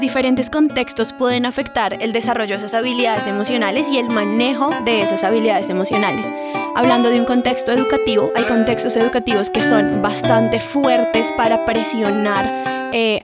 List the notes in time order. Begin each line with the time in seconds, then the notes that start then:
Already playing: E4
0.07 C#4
0.37 A3
0.69 C#4
1.00 C#4
1.30 A2
1.61 C#4
1.93 G4
2.23 A3
2.55 C#4
2.83 E4
2.99 G4
3.16 E3 C4
3.47 D4
3.76 E4
4.08 G#3 D4
4.38 D4
4.68 C4 E4
4.91 D#4
5.00 E3 E4
5.30 D4
5.61 D4
5.92 G#3 G4
6.23 D4
6.54 E4 G4
6.83 D3 F#4
7.14 C4
7.45 C4
7.75 A3 A4
8.07 C4
8.37 A3 F#4
8.68 D3
9.00 C4
9.30 C4 F#4
9.55 C#4
9.59 D3 D4
9.92 C3
10.23 B2 E4
10.52 A2
10.84 C#4 E4
11.14 D#4 G4
11.44 A3 E4
11.75 D#4
12.05 C#4 G4
12.35 A2 C4
12.66 C4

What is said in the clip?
diferentes contextos pueden afectar el desarrollo de esas habilidades emocionales y el manejo de esas habilidades emocionales. Hablando de un contexto educativo, hay contextos educativos que son bastante fuertes para presionar, eh,